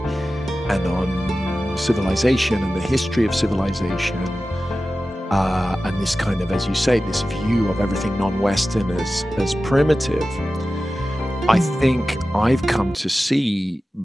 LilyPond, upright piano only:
<<
  \new Staff \with { instrumentName = "Upright piano" } { \time 4/4 \key f \major \tempo 4 = 74 <a c' d' f' c''>8. <f c' d' f' c''>4 <a c' d' f' c''>2 r16 | <a c' e' f' c''>8. <a c' e' f' d''>4 <a c' e' f' c''>2 r16 | <bes d' f' g' d''>8. <bes d' f' g' d''>4 <bes d' f' g' d''>2 r16 | <c' d' e' g' d''>8. <c' d' e' g' des'' d''>4 <c' d' e' g' bes'>2 r16 | }
  \new Staff \with { instrumentName = "Upright piano" } { \clef bass \time 4/4 \key f \major d4. r2 r8 | r1 | bes,4. r2 r8 | c4. r2 r8 | }
>>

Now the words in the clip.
and on civilization and the history of civilization, uh, and this kind of, as you say, this view of everything non-Western as as primitive. I mm. think I've come to see,